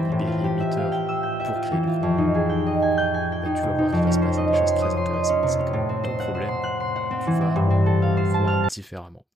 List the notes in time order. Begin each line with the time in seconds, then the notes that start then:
Already playing: A2 E3 A3 C4 G4 A4 B4 C5 G5 A5 B5 C6
0.12 A2
0.27 F4
0.44 G4
0.60 E5
0.77 F5
0.92 G5
1.09 E6
1.23 G5
1.40 E5
1.55 F4
1.72 E3
1.87 F4
2.03 F2
2.18 D#4
2.35 G#4
2.49 G5
2.67 D#5
2.82 G#5
2.98 G6
3.14 G#5
3.32 G5
3.45 D#4
3.63 C3
3.78 D#4
3.92 F2
4.07 C#4
4.22 C5
4.38 D#5
4.53 C#5
4.68 C6
4.82 D#6
4.97 C6
5.13 D#5
5.29 C#4
5.43 C3
5.59 C#4
5.73 A2
5.89 C4
6.04 C5
6.20 F#5
6.35 C5
6.48 C6
6.64 F#6
6.80 C6
6.96 F#5
7.11 C4
7.27 E3
7.41 C4
7.56 G2
7.70 C4
7.86 A4
8.02 F5
8.17 C5
8.34 A5
8.47 F6
8.64 A5